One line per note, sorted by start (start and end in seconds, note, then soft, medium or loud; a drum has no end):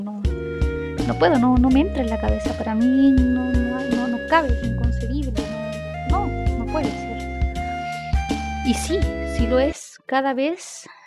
0.24 0.94 D#2 medium
0.24 0.58 C#4 medium
0.24 0.58 F4 medium
0.24 0.58 F#4 medium
0.24 0.58 A#4 medium
0.24 0.32 B4 medium
0.24 kick loud
0.24 closed hi-hat medium
0.31 0.99 A#4 medium
0.61 1.95 C#4 medium
0.61 1.95 D#4 medium
0.61 1.96 F#4 medium
0.61 1.96 A#4 medium
0.61 kick loud
0.61 closed hi-hat medium
0.98 1.67 A#1 medium
0.98 1.03 G5 medium
0.98 snare loud
0.98 closed hi-hat medium
1.02 1.34 F#5 medium
1.35 1.42 F5 medium
1.35 closed hi-hat medium
1.57 kick medium
1.67 1.74 F5 soft
1.67 closed hi-hat medium
1.71 2.41 C#2 medium
1.71 2.81 D#5 loud
2.08 closed hi-hat medium
2.28 kick medium
2.44 3.14 E2 loud
2.44 snare loud
2.44 closed hi-hat loud
2.80 5.11 C#5 loud
2.80 closed hi-hat medium
3.16 3.87 D#2 medium
3.16 3.50 C#4 medium
3.16 3.51 F#4 medium
3.16 3.51 G4 medium
3.16 3.51 B4 medium
3.16 kick loud
3.16 closed hi-hat medium
3.53 4.87 C#4 medium
3.53 4.88 F#4 medium
3.53 4.88 G4 medium
3.53 4.88 B4 medium
3.53 kick loud
3.53 closed hi-hat medium
3.78 snare soft
3.90 4.60 C#2 medium
3.90 snare loud
3.90 closed hi-hat medium
4.28 open hi-hat medium
4.49 kick medium
4.62 5.32 B1 medium
4.62 closed hi-hat medium
4.84 kick medium
5.00 closed hi-hat medium
5.22 closed hi-hat medium
5.35 6.06 D#2 loud
5.35 5.96 D#5 loud
5.35 snare loud
5.35 closed hi-hat loud
5.72 closed hi-hat medium
5.94 6.66 F5 loud
6.10 6.79 G#1 loud
6.10 6.43 C4 medium
6.10 6.43 F4 medium
6.10 6.44 G4 medium
6.10 6.44 A#4 medium
6.10 kick loud
6.10 closed hi-hat medium
6.46 7.80 C4 medium
6.46 7.80 F4 medium
6.46 7.81 G4 medium
6.46 7.81 C5 medium
6.46 kick loud
6.46 closed hi-hat medium
6.67 6.83 G#5 medium
6.81 7.52 C2 medium
6.81 7.55 F5 loud
6.81 snare loud
6.81 closed hi-hat medium
7.20 closed hi-hat medium
7.42 kick medium
7.55 8.26 D#2 medium
7.55 8.10 F5 loud
7.55 closed hi-hat medium
7.92 closed hi-hat medium
8.13 8.84 G5 loud
8.13 kick medium
8.29 8.99 D2 medium
8.29 snare loud
8.29 closed hi-hat loud
8.65 closed hi-hat medium
8.88 9.73 E5 loud
9.02 9.72 C#2 loud
9.02 9.36 C#4 medium
9.02 9.36 E4 medium
9.02 9.36 G#4 medium
9.02 9.37 B4 medium
9.02 kick loud
9.02 closed hi-hat medium
9.39 9.73 C#4 medium
9.39 9.73 E4 medium
9.39 9.73 G#4 medium
9.39 9.73 B4 medium
9.39 kick loud
9.39 closed hi-hat medium